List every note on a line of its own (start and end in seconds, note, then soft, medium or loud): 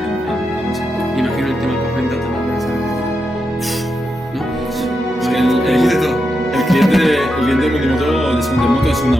0.00 0.25 B1 medium
0.00 0.29 D#2 medium
0.00 0.25 F#3 medium
0.00 0.28 F#3 medium
0.00 1.35 F#3 medium
0.00 0.31 B3 medium
0.00 0.25 D#4 medium
0.00 0.29 D#4 medium
0.00 0.31 D#4 medium
0.00 0.31 E4 soft
0.00 0.31 F#4 medium
0.00 0.28 G#4 medium
0.00 0.29 B4 medium
0.00 0.31 B4 medium
0.00 0.28 D#5 medium
0.00 0.31 D#5 medium
0.00 0.28 E5 medium
0.00 0.25 F#5 medium
0.00 0.28 F#5 medium
0.00 0.31 F#5 medium
0.00 0.27 G#5 medium
0.26 4.42 E1 medium
0.26 2.31 E2 medium
0.26 4.42 E2 medium
0.26 1.29 G#3 medium
0.26 2.31 G#3 medium
0.26 4.37 E4 medium
0.26 2.33 E4 medium
0.26 4.13 G#4 medium
0.26 1.28 G#4 medium
0.26 1.29 E5 medium
0.26 1.28 E5 medium
0.26 1.31 G#5 medium
0.26 1.27 G#5 medium
0.26 1.30 G#5 medium
0.63 1.18 B3 medium
0.98 1.53 E4 medium
1.29 2.34 A#3 medium
1.29 1.86 G#4 medium
1.29 2.31 A#4 medium
1.29 2.35 C#5 medium
1.29 2.06 A#5 medium
1.29 2.30 A#5 medium
1.29 2.35 A#5 medium
1.33 4.40 E3 medium
1.64 2.20 B4 medium
1.98 2.33 G#4 medium
2.32 2.88 B2 medium
2.32 3.89 G#3 medium
2.32 4.37 G#3 medium
2.32 4.37 E4 medium
2.32 3.33 G#4 medium
2.32 2.86 B4 medium
2.32 3.85 E5 medium
2.32 3.84 G#5 medium
2.32 3.89 G#5 medium
2.32 3.85 G#5 medium
2.66 3.23 B3 medium
2.85 4.41 G#4 medium
2.99 3.56 E4 medium
3.35 3.91 G#4 medium
3.70 4.26 B4 medium
4.05 4.40 G#4 medium
4.38 6.48 D#2 medium
4.38 8.55 D#2 medium
4.38 8.56 D#2 medium
4.38 8.28 D#3 medium
4.38 6.49 F#3 loud
4.38 6.50 B3 medium
4.38 8.27 F#4 medium
4.38 6.53 F#4 medium
4.38 8.55 B4 medium
4.38 5.43 B4 medium
4.38 6.50 D#5 medium
4.38 6.54 F#5 loud
4.38 6.50 F#5 medium
4.38 6.50 F#5 loud
4.42 5.07 F#4 medium
4.74 5.30 B3 medium
5.09 5.66 F#4 medium
5.42 6.03 B4 medium
5.42 5.98 C#5 medium
5.82 6.40 F#4 medium
5.97 7.56 B4 medium
6.18 6.52 B4 medium
6.51 7.15 B3 medium
6.51 8.56 B3 medium
6.51 8.55 F#4 medium
6.51 7.12 B4 medium
6.51 7.12 F#5 medium
6.51 7.18 B5 loud
6.51 7.12 B5 medium
6.51 7.16 B5 loud
6.56 8.56 D#2 medium
6.87 7.43 B3 medium
7.14 7.29 C#4 medium
7.14 7.29 C#6 medium
7.14 7.32 C#6 medium
7.18 7.31 C#5 medium
7.18 7.30 C#6 medium
7.24 7.78 F#4 medium
7.30 7.41 D#4 medium
7.30 7.42 D#6 medium
7.30 7.43 D#6 medium
7.30 7.41 D#6 medium
7.41 7.52 E4 medium
7.41 7.53 E6 medium
7.41 7.51 E6 medium
7.41 7.50 E6 medium
7.49 7.57 F#4 medium
7.49 7.58 F#6 medium
7.49 7.60 F#6 medium
7.54 7.65 G#4 medium
7.54 8.59 A#4 medium
7.54 8.11 B4 medium
7.54 7.60 F#6 medium
7.58 7.65 G#6 medium
7.58 7.66 G#6 medium
7.58 7.65 G#6 medium
7.64 7.72 B4 medium
7.64 7.73 B6 medium
7.64 7.72 B6 medium
7.64 7.73 B6 medium
7.71 7.79 A#4 medium
7.71 7.81 A#6 medium
7.71 7.79 A#6 medium
7.71 7.81 A#6 medium
7.79 7.88 G#4 medium
7.79 7.88 G#6 medium
7.79 7.91 G#6 medium
7.79 7.90 G#6 medium
7.89 7.98 F#4 medium
7.89 8.45 F#4 medium
7.89 7.98 F#6 medium
7.89 8.00 F#6 medium
7.98 8.09 E4 medium
7.98 8.08 E6 medium
7.98 8.09 E6 medium
8.08 8.59 D#4 loud
8.08 8.57 D#5 medium
8.08 8.56 D#6 loud
8.08 8.61 D#6 medium
8.08 8.61 D#6 loud
8.26 8.59 B4 medium
8.57 9.14 E1 medium
8.57 9.14 E2 medium
8.57 9.14 E3 medium
8.57 9.14 B3 medium
8.57 9.14 C#4 loud
8.57 9.09 G#4 medium
8.57 9.14 G#4 medium
8.57 9.14 B4 medium
8.57 9.14 C#5 medium
8.57 9.14 G#5 medium
8.57 9.14 C#6 loud
8.92 9.14 B3 medium
9.08 9.14 B4 loud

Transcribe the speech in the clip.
en- en- en el sector. Imagino el tema postventa también debe ser como. ¿No? Sí. Es que el, el- todo. el cliente, de, el cliente de Mundimoto, de, de moto de segunda